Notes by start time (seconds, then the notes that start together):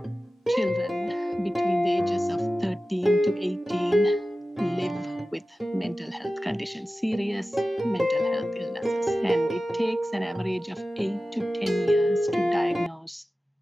0.04 A#2
0.46 C5
0.68 A#2
0.89 F4
1.08 D4
1.32 F2
1.55 F4
1.98 G2
2.38 A2
2.63 A#2
3.03 D4 G#4
3.26 F3 D4
3.66 D4
3.70 F4
3.91 F2 G#4
4.56 C3 F4
4.82 D4
4.95 D3
5.19 D#3
5.60 A#3
5.84 A#3
6.24 G4
6.49 A#2
7.12 A#3
7.53 C#5
7.57 G4
7.78 A#2 A#4
8.00 C5
8.20 A#3
8.42 F3
8.82 A#3 A#4
9.07 F2 G4
9.29 A#4
9.50 A#4
9.70 F3
10.35 A#2
10.76 A#3
10.98 F3 D4
11.40 A#3
11.64 F2 G#4
11.88 G#4
12.28 F3
12.33 F4
12.71 D4
12.75 F4